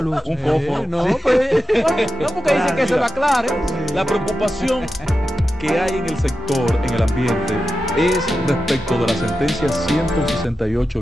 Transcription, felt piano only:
1.86 G3 C4 E4 F4 A4
2.46 G3 C4 E4 F4 G4
3.46 G3 C4 E4 F4 A4
4.07 G3 C4 E4 F4 G4
5.06 G3 A#3 D4 F4
5.10 A4
5.66 G3 A#3 D4 F4
5.70 G4
6.66 G3 A#3 D4 F4
6.70 A4
7.26 G3 A#3 D4 F4
7.30 G4
8.26 G3 C4 E4 F4
8.30 A4
8.86 F3 G3 C4 E4 G4
9.86 F3 G3 C4 E4 A4

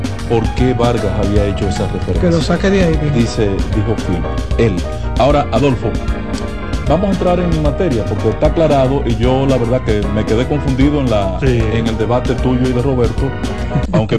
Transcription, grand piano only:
0.38 G5
0.46 G#5
0.60 F#5
0.83 F#3 A#3 B3 D#5
0.98 E5
1.24 D#5
1.37 E5
1.63 F#5
1.76 G#5
2.16 G#2 G#3 D#4 F#4 B4
2.47 G#3 D#4 F#4 G#4
2.67 G#3 D#4 F#4 A#4
2.94 G#3 D#4 F#4 G#4
3.25 G#3 D#4 F#4 B4
3.45 G#3 D#4 F#4 B4
3.72 G2 A#3 D#4 G4 C#5
4.04 A#3 D#4 G4 A#4
4.23 A#3 D#4 G4 C#5
4.50 A#3 D#4 G4 C#5
4.83 A#3 D#4 G4 D#5
5.03 A#3 D#4 G4 A#4
5.29 A#3 F4 G#4 D5
5.62 A#3 F4 G#4 C5
5.82 A#3 F4 G#4 D5
6.08 A#3 F4 G#4 C5
6.40 A#3 F4 G#4 D5
6.61 A#3 F4 G#4 C5
6.86 D#3 A#3 D#4 G#4 D#5
7.19 A#3 D#4 G#4 C#5
7.38 A#3 D#4 G#4 C#5
7.65 D#3 A#3 D#4 G4 D#5
7.99 A#3 D#4 G4 D#5
8.18 A#3 D#4 G4 C#5
8.45 G#2 B3 F#4 G#4 D#5
8.78 B3 F#4 G#4 D#5
8.85 B5
9.11 F#5
9.24 G#2 C4 F#4 G#4 D#5
9.56 C4 F#4 G#4 A#4
9.64 C6
9.90 D#5
10.03 C#3 B3 E4 G#4 C#5
10.35 B3 E4 G#4 B4
10.54 B3 E4 G#4 B4
10.81 B3 E4 G#4 C#5
11.14 B3 E4 G#4 E5
11.21 B5
11.46 G#5
11.60 D#3 A#3 D#4 G4 C#5
11.92 A#3 D#4 G4 A#4
12.12 A#3 D#4 G4 D#5
12.38 A#3 D#4 G4 D#5
12.72 A#3 D#4 G4 A#4
12.91 A#3 D#4 G4 D#5
13.17 G#2 G#3 D#4 F#4 B4
13.49 G#3 D#4 F#4 G#4
13.70 G#3 D#4 F#4 B4

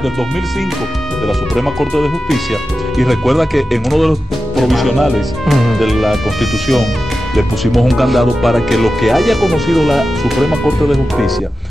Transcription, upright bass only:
0.31 C2
0.55 C3
1.11 D#2
2.15 muted upright bass stroke
2.70 muted upright bass stroke
2.95 B1
3.11 G1
3.51 G1
3.76 G2
3.91 G1
4.31 B1
4.71 C2
5.36 muted upright bass stroke
5.90 muted upright bass stroke
6.15 D2
6.71 C2
6.96 C3
7.11 B1
7.36 G#1
7.75 G#1
7.91 A#1
8.56 muted upright bass stroke
9.12 muted upright bass stroke
9.35 B1
9.91 A#1
10.16 A#2
10.72 A#1
11.11 G#1

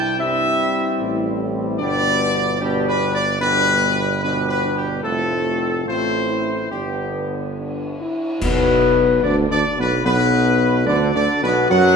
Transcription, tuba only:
Already playing: C2
0.99 A1
1.80 G1
5.04 F1
5.87 A1
6.71 G1
8.42 B1
9.23 D2
9.50 D2
9.78 B1
10.05 B1
10.87 D2
11.15 D2
11.43 B1
11.71 F#2

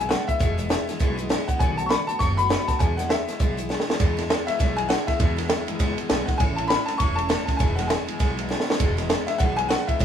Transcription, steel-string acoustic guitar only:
0.00 E3 B3
0.09 E3 G#3 B3 E4
0.27 E3 G#3 B3 E4
0.39 E2 B2 E3 G#3 B3 E4
0.58 E3 G#3 B3 E4
0.69 E3 G#3 B3 E4
0.87 E3 G#3 B3 E4
0.99 E2 B2 E3 G#3 B3 E4
1.17 E3 G#3 B3 E4
1.29 E3 G#3 B3 E4
1.48 E3 G#3 B3 E4
1.60 B2 D#3 A3 B3 F#4
1.78 A3 B3 F#4
1.90 D#3 A3 B3 F#4
2.08 A3 B3 F#4
2.20 B2 D#3 A3 B3 F#4
2.38 A3 B3 F#4
2.49 D#3 A3 B3 F#4
2.67 A3 B3 F#4
2.79 E2 B2 E3 G#3 B3 E4
2.98 E3 G#3 B3 E4
3.09 E3 G#3 B3 E4
3.28 E3 G#3 B3 E4
3.39 E2 B2 E3 G#3 B3 E4
3.57 E3 G#3 B3 E4
3.69 E3 G#3 B3 E4
3.87 E3 G#3 B3 E4
4.00 E2 B2 E3 G#3 B3 E4
4.17 E3 G#3 B3 E4
4.29 E3 G#3 B3 E4
4.47 E3 G#3 B3 E4
4.59 E2 B2 E3 G#3 B3 E4
4.76 E3 G#3 B3 E4
4.89 E3 G#3 B3 E4
5.07 E3 G#3 B3 E4
5.19 E2 B2 E3 G#3 B3 E4
5.37 E3 G#3 B3 E4
5.48 E3 G#3 B3 E4
5.67 E3 G#3 B3 E4
5.79 E2 B2 E3 G#3 B3 E4
5.97 E3 G#3 B3 E4
6.09 E3 G#3 B3 E4
6.27 E3 G#3 B3 E4
6.39 A2 E3 A3 C#4 E4
6.57 A3 C#4 E4
6.69 E3 A3 C#4 E4
6.87 A3 C#4 E4
7.00 A2 E3 A3 C#4 E4
7.18 A3 C#4 E4
7.29 E3 A3 C#4 E4
7.47 A3 C#4 E4
7.59 E2 B2 E3 G#3 B3 E4
7.77 E3 G#3 B3 E4
7.89 E3 G#3 B3 E4
8.07 E3 G#3 B3 E4
8.19 E2 B2 E3 G#3 B3 E4
8.37 E3 G#3 B3 E4
8.49 E3 G#3 B3 E4
8.67 E3 G#3 B3 E4
8.79 E2 B2 E3 G#3 B3 E4
8.97 E3 G#3 B3 E4
9.09 E3 G#3 B3 E4
9.27 E3 G#3 B3 E4
9.39 E2 B2 E3 G#3 B3 E4
9.57 E3 G#3 B3 E4
9.69 E3 G#3 B3 E4
9.87 E3 G#3 B3 E4
9.99 E2 B2 E3 G#3 B3

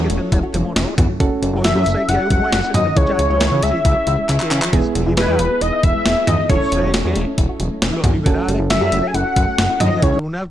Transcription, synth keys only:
Already playing: C#4 E4 A4
1.20 C#4 F#4 A4
2.97 C#4 E4 G#4
4.73 B3 E4 G#4
6.06 B3 E4 G#4
6.50 C#4 E4 A4
8.26 C#4 F#4 A4
10.02 C#4 E4 G#4

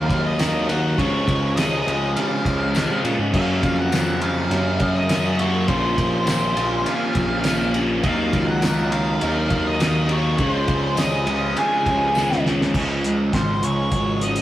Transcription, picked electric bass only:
0.10 D#2
0.98 C#2
1.27 C#2
1.87 C#2
2.45 C#2
2.90 C3
3.04 A#2
3.19 G#2
3.33 F#2
3.64 F2
4.51 F#2
4.81 F#2
5.68 A#1
5.98 A#1
6.56 A#1
7.15 A#1
8.04 D#2
8.33 C#2
9.23 D#2
9.51 D#2
10.39 C#2
10.69 C#2
11.27 C#2
11.86 C#2
12.75 C#2
13.34 G#1
13.62 C#2
13.92 G#1

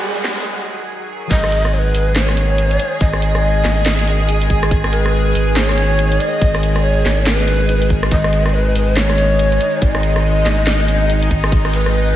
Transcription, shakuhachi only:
1.31 D#5
1.74 C#5
1.78 B4
2.16 C#5
3.01 D#5
4.92 B4
5.56 C#5
6.20 D#5
6.84 C#5
7.26 A#4
7.37 B4
8.12 D#5
8.54 B4
8.97 C#5
9.82 D#5
11.74 B4

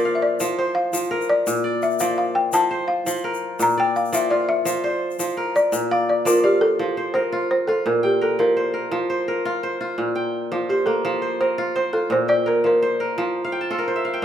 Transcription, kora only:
Already playing: A#2 F3 A#4 D5
0.05 F5
0.40 F3
0.59 C5
0.93 F3
1.11 A#4
1.47 A#2
1.64 D5
2.01 F3 D5
2.53 F3
2.71 C5
3.06 F3
3.24 A#4
3.59 A#2
3.78 D5
4.13 F3 D5
4.31 F4
4.65 F3
4.84 C5
5.19 F3
5.37 A#4
5.72 A#2
5.91 D5
6.25 F3 D5
6.44 F5
6.79 F3
6.97 C5
7.15 A#4
7.32 F4
7.68 F4
7.86 A#2
8.03 G5
8.21 A#4
8.39 F3
8.57 C5
8.74 A#4
8.91 F3
9.10 C5
9.28 A#4
9.45 F4
9.63 C5
9.81 F4
9.98 A#2
10.15 G5
10.52 F3
10.70 C5
10.86 A#3
11.05 F3
11.22 C5
11.40 A#4
11.58 F4
11.76 C5
11.93 F4
12.10 A#2
12.28 G5
12.46 A#4
12.64 F3
12.82 C5
13.00 A#4
13.18 F3
13.45 F5
13.52 G5
13.61 A5
13.71 F4 A4
13.78 A#4
13.88 C5
13.96 E5
14.05 F5
14.14 G5

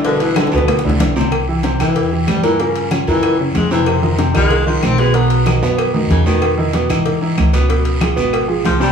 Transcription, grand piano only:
0.06 B2 B3 B4
0.37 D3 D4 E4
0.53 B2 B3 B4
0.85 D3 D4 E4
1.00 D3 D4 E4
1.16 C3 C4 C5
1.48 E3 E4 G4
1.64 C3 C4 C5
1.80 E3 E4 G4
2.12 E3 E4 G4
2.43 A#2 A#3 A#4
2.60 A#2 A#3 A#4
2.91 C#3 C#4 F4
3.07 A#2 A#3 A#4
3.39 C#3 C#4 E4
3.71 C3 C4 C5
4.03 D#3 D#4 F4
4.18 C3 C4 C5
4.34 D#3 D#4 F4
4.66 D#3 D#4 F4
4.99 B2 B3 B4
5.15 B2 B3 B4
5.46 D#3 D#4 F#4
5.62 B2 B3 B4
5.94 D#3 D#4 F#4
6.26 B2 B3 B4
6.58 D#3 D#4 E4
6.74 B2 B3 B4
6.89 E3 D#4 E4
7.22 E3 D#4 E4
7.53 B2 B3 B4
7.69 B2 B3 B4
8.01 F3 F4 G#4
8.16 B2 B3 B4
8.48 F3 F4 G#4
8.80 C3 C4 C5

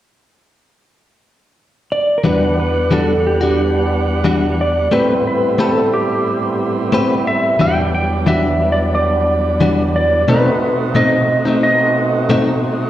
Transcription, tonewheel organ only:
2.24 E2 G3 B3 D4 F#5
4.92 A2 G3 B3 C4 E4
7.61 E2 F#3 G3 B3 D4
10.28 B2 A3 C4 D#4 F#4

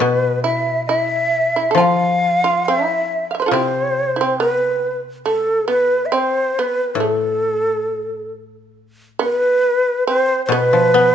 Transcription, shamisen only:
0.01 B3
0.44 E4
0.89 E4
1.56 E4
1.71 A4
1.77 F4
2.44 F4
2.68 E4
3.31 E5 F5
3.40 B4 C5
3.46 F4 A4
3.52 C4 E4
4.16 E4
4.21 C4
4.40 B3
5.26 A3
5.68 B3
6.12 C4
6.59 B3
7.00 A3
9.19 B3
10.07 C4
10.52 B3

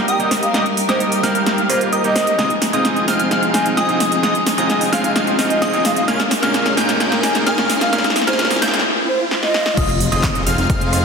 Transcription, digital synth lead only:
0.08 D#6
0.54 D#6
0.89 D#6
1.23 F6
1.35 F6
1.46 F6
1.93 D#6
2.39 D#6
2.73 D#6
3.08 F6
3.20 F6
3.31 F6
3.77 D#6
4.23 D#6
4.58 D#6
4.93 F6
5.04 F6
5.16 F6
5.62 D#6
6.08 F6
6.43 F6
6.77 G6
6.89 G6
7.00 G6
7.46 F6
7.93 F6
8.27 F6
8.62 G6
8.73 G6
9.77 D#6
10.12 D#6
10.46 F6
10.58 F6
10.70 F6

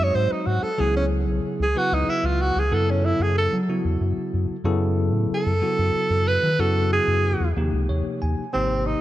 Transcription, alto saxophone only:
0.03 C#5
0.15 C5
0.31 D#4
0.46 F#4
0.63 A4
0.80 G#4
0.96 C#4
1.63 G#4
1.78 F#4
1.94 D#4
2.09 E4
2.26 F4
2.41 F#4
2.59 G#4
2.73 A4
2.90 C#4
3.05 E4
3.22 G#4
3.38 A4
5.34 A4
6.28 B4
6.60 A4
6.93 G#4
8.53 C4
8.86 D#4

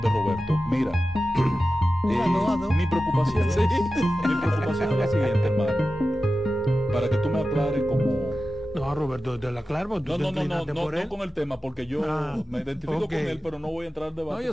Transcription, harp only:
Already playing: G#5 C6
0.05 A#5
0.38 G#5
0.49 C6
0.93 G#5
1.16 A#5
1.38 C6
1.60 A#5
1.82 C6
2.15 A#5
2.26 C6
2.70 G#5
2.92 A#5
3.14 C6
3.36 G#5
3.58 A#5
3.91 G#5
4.02 C6
4.24 F6
4.47 G#4
4.69 A#4
4.90 C5
5.13 A#4
5.34 C5
5.68 A#4
5.79 C5
6.23 G#4
6.45 A#4
6.67 C5
6.89 G#4
7.11 A#4
7.44 G#4
7.55 C5
7.99 C5

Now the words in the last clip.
de Roberto mira Mira, eh, a mi preocupación Sí. es, mi preocupación es la siguiente hermano para que tú me aclares como No, Roberto, te la aclaro. tú no te no no no no, no con el tema porque yo Ah, me identifico con él pero no voy a entrar en debate No, yo